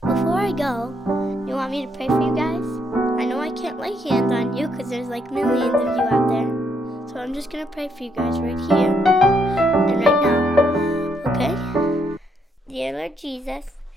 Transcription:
X:1
M:4/4
L:1/16
Q:"Swing" 1/4=118
K:Em
V:1 name="Grand piano"
z16 | z16 | z8 z2 G B c d e g | z16 |
z4 [Ee]2 [Ff]2 [Gg]2 [Ee]4 [Dd]2- | [Dd]2 [Dd]8 z6 |]
V:2 name="Grand piano" clef=bass
[C,G,B,E]8 [G,D]8 | [B,,A,C^DG]6 [A,B,F]8- [A,B,F]2 | [C,G,B,E]8- [C,G,B,E]2 [B,E]6 | [B,,A,C^DG]16 |
E,,4 [E,F,G,D]2 z2 B,,,4 [E,F,G,D]2 z2 | [E,,^G,]4 [E,G,D]2 z2 B,,,4 [E,G,D]2 z2 |]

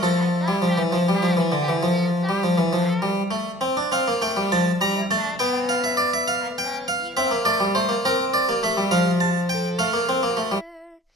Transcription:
X:1
M:12/8
L:1/16
Q:3/8=68
K:F
V:1 name="Harpsichord"
A16- A6 z2 | z2 f2 g2 a2 b2 a2 g2 f e d e f2 g2 f2 | e2 d2 c2 B2 d2 e2 f2 a2 g2 f6 |]
V:2 name="Harpsichord" clef=bass
F,3 G, F, E, F, G, F, E, D, E, F,3 G, F, E, F,2 G,2 A,2 | C D C B, A, G, F,2 G,2 A,2 =B,12 | C B, A, G, A, B, C3 B, A, G, F,6 A, B, C B, A, G, |]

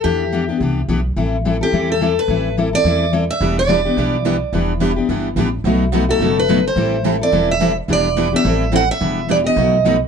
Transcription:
X:1
M:4/4
L:1/8
Q:"Swing" 1/4=214
K:Em
V:1 name="Steel-string acoustic guitar"
G4 z4 | z3 G2 A2 B- | B2 z d3 z e- | e d6- d- |
d z6 z | z3 A2 B2 c- | c2 z d2 e2 z | d3 e3 f e- |
e2 d ^d4 z |]
V:2 name="Steel-string acoustic guitar"
z8 | z8 | z8 | [E,G,DEB] z [E,G,DEB] z [E,G,DEB] z [E,G,DEB] z |
[E,G,DEB] z [E,G,DEB] z [E,G,DEB] z [E,G,DEB] z | [B,,F,A,^DFB] z [B,,F,A,DFB] z [B,,F,A,DFB] z [B,,F,A,DFB] z | [E,G,CEA] z [E,G,CEA] z [E,G,CEA] z [E,G,CEA] z | [E,G,DEB] z [E,G,DEB] z [E,G,CEA] z [E,G,CEA] z |
[E,G,DEB] z [E,G,DEB] z [B,,F,A,^DFB] z [B,,F,A,DFB] z |]
V:3 name="Steel-string acoustic guitar"
[E,B,DG] z [E,B,DG] [B,DG] [E,B,DG] z [E,B,DG] z | [E,G,CEA] z [E,G,CEA] [CEA] [E,G,CEA] z [E,G,CEA] z | [E,G,CEA] z [E,G,CEA] [CEA] [E,G,CEA] z [E,G,CEA] z | [E,B,DG] z [E,B,DG] [B,DG] [E,B,DG] z [E,B,DG] z |
[E,B,DG] z [E,B,DG] [B,DG] [E,B,DG] z [E,B,DG] z | [B,,F,A,^DF] z [B,,F,A,DF] [A,DF] [B,,F,A,DF] z [B,,F,A,DF] z | [E,G,CEA] z [E,G,CEA] [CEA] [E,G,CEA] z [E,G,CEA] z | [E,B,DG] z [E,B,DG] [B,DG] [E,G,CEA] z [E,G,CEA] z |
[E,B,DG] z [E,B,DG] [B,DG] [B,,F,A,^DF] z [B,,F,A,DF] z |]
V:4 name="Upright bass" clef=bass
E,,4 C,,2 B,,,2 | A,,,4 E,,4 | A,,,4 E,,4 | E,,,4 B,,,4 |
E,,,4 G,,,2 A,,,2 | B,,,4 F,,,4 | A,,,4 E,,,4 | E,,,4 A,,,4 |
E,,,4 B,,,4 |]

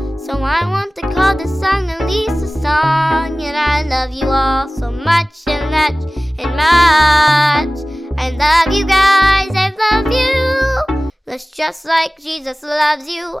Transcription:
X:1
M:4/4
L:1/16
Q:1/4=108
K:G#phr
V:1 name="Analog polysynth"
[^B,DFG]4 z3 [B,DFG] [CDFA]4 z2 [CDFA] z | [B,DEG]4- [B,DEG] z [B,CEG]6 z2 [^B,DFG]2- | [^B,DFG]4 z3 [B,DFG] [CDFA]4 z2 [CDFA] z | [B,DEG]4- [B,DEG] z [B,CEG]6 z2 [^B,DFG]2- |
[^B,DFG]4 z3 [B,DFG] [CDFA]4 z2 [CDFA] z |]
V:2 name="FM bass" clef=bass
G,,,2 G,,,2 G,,2 z G,,, B,,,2 D,,2 B,,,2 ^B,,,2 | C,,2 C,,2 C,2 A,,,4 C,,2 A,,,2 G,,,2- | G,,,2 G,,,2 G,,2 z G,,, B,,,2 D,,2 B,,,2 ^B,,,2 | C,,2 C,,2 C,2 A,,,4 C,,2 A,,,2 G,,,2- |
G,,,2 G,,,2 G,,2 z G,,, B,,,2 D,,2 B,,,2 ^B,,,2 |]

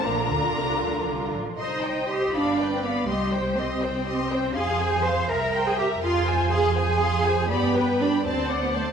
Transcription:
X:1
M:6/8
L:1/16
Q:3/8=81
K:Bb
V:1 name="Violin section"
b8- b2 z2 | [K:Cm] c'2 g2 c'2 =b2 g2 b2 | c'2 g2 c'2 g2 c'2 g2 | c'2 a2 c'2 b2 g2 b2 |
c'2 a2 c'2 a2 c'2 a2 | =b2 g2 b2 =a2 ^f2 a2 |]
V:2 name="Violin section"
[FB]8- [FB]2 z2 | [K:Cm] e2 c2 e2 f2 d2 f2 | e2 c2 e2 c2 e2 c2 | f2 a2 f2 =e2 g2 e2 |
f2 a2 f2 a2 f2 a2 | d2 =B2 d2 d2 c2 d2 |]
V:3 name="Viola section"
[D,D]8- [D,D]2 z2 | [K:Cm] c2 e2 c2 d2 =B2 d2 | G2 c2 G2 c2 G2 c2 | A2 c2 A2 B2 c2 B2 |
A2 c2 A2 c2 A2 c2 | G2 =B2 G2 c2 d2 c2 |]
V:4 name="Cello section"
B,,2 D,2 C,2 F,2 D,2 F,2 | [K:Cm] E4 G2 D3 C =B,2 | G,4 C2 C6 | A4 c2 B3 A G2 |
F4 A2 A6 | =B,4 D2 C3 B, =A,2 |]
V:5 name="Double bass section" clef=bass
B,,,2 D,,2 C,,2 D,,2 C,,2 A,,,2 | [K:Cm] C,,6 G,,,6 | C,,12 | F,,6 C,,6 |
F,,12 | G,,6 D,,6 |]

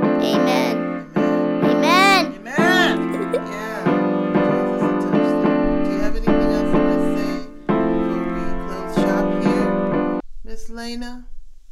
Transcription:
X:1
M:4/4
L:1/16
Q:"Swing 16ths" 1/4=94
K:Ddor
V:1 name="Upright piano"
[F,A,CD]2 [F,A,CD]4 z [F,A,CD]3 [F,A,CD]4 z2 | [F,A,CE]8 [F,G,B,D]3 [F,G,B,D] [F,G,B,D]2 [F,G,B,D]2 | [F,A,CD]2 [F,A,CD]4 z [F,A,CD]3 [F,A,CD]4 z2 | [F,A,CE]8 [F,G,B,D]3 [F,G,B,D] [F,G,B,D]2 [F,G,B,D]2 |]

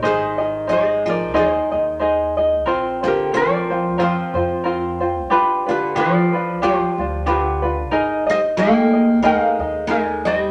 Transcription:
X:1
M:4/4
L:1/16
Q:"Swing" 1/4=91
K:Ablyd
V:1 name="Ukulele"
[Ac]4 [ce]2 [Bd]2 [Ac]4 z4 | z2 [GB]2 [Bd]4 [Fc]6 z2 | z2 [G=B]2 [Bd]4 [Gc]4 [GB]3 z | z2 [ce]2 [eg]4 [Bf]4 [Bd]2 [ce]2 |]
V:2 name="Ukulele"
[EAce]2 [EAe]2 [EAce]2 [EA]2 [EAce]2 [EAe]2 [EAce]2 [EAe]2 | [CFBc]2 [CFc]2 [CFBc]2 [CFc]2 [CFBc]2 [CFc]2 [CFBc]2 [CFc]2 | [DFG=B]2 [DFB]2 [DFGB]2 [DFB]2 [DFG]2 [DF]2 [DFGB]2 [DFB]2 | [EABe]2 [Ee]2 [EABe]2 [EAe]2 [EABe]2 [EAe]2 [EAB]2 [Ee]2 |]
V:3 name="Steel-string acoustic guitar" clef=bass
E,4 A,2 F,2 E,4 z4 | z2 D,2 F,4 F,6 z2 | z2 D,2 F,4 F,4 D,3 z | z2 G,2 B,4 A,4 A,2 G,2 |]
V:4 name="Upright bass" clef=bass
A,,,8 E,,2 E,,6 | B,,,8 F,,2 F,,6 | G,,,8 D,,2 D,,6 | A,,,8 E,,2 E,,6 |]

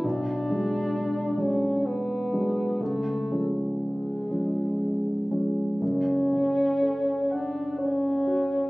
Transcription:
X:1
M:3/4
L:1/8
Q:1/4=61
K:F#m
V:1 name="French horn"
D3 C B,2 | A, z G,3 z | C3 D C2 |]
V:2 name="Grand piano" clef=bass
B,,, [F,G,D]2 [F,G,D]2 [F,G,D] | C,, [^E,G,C]2 [E,G,C]2 [E,G,C] | [F,,,F,,] C, A f c F |]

